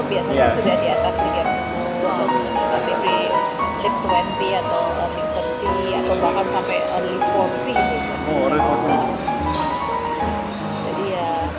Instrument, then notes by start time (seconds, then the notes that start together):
upright piano
Already playing: G1 G2 D#4 D#5
0.13 A#4
0.37 D#4 E5
0.64 A#3 D#5
0.92 A#4 E5
1.19 D#4 G#5
1.44 G#1 F#5
1.76 D#2
2.03 D#4
2.28 B4 A#5
2.55 D#5 G#5
2.84 B4
3.07 D#5 A#5
3.33 B4 B5
3.59 G#1 C#6
3.84 D#2 B5
4.09 D#4 A#5
4.37 B4
4.63 D#5
4.89 B4
5.15 D#5
5.42 B4
5.66 B1 B5
5.94 B2
6.20 D#4
6.46 B4
6.71 D#5
6.97 B4
7.21 D#5 G#5
7.51 B4
7.76 C#2 F#5
8.06 G#2
8.33 E4
8.59 A#4 G#5
8.89 D#2 G5
9.22 A#2
9.27 G#5
9.46 B5
9.55 D#4
9.60 A#5
9.70 B5
9.80 C#6
9.88 A#4 B5
10.05 A#5
10.20 G#1 G#2 G#5
10.59 D#3
10.92 D#4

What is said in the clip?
biasanya Iya. sudah di atas 30 atau relatif late 20 atau early 30 atau bahkan sampai early 40 gitu kan. Oh, early Bisa. 40. Jadi ya,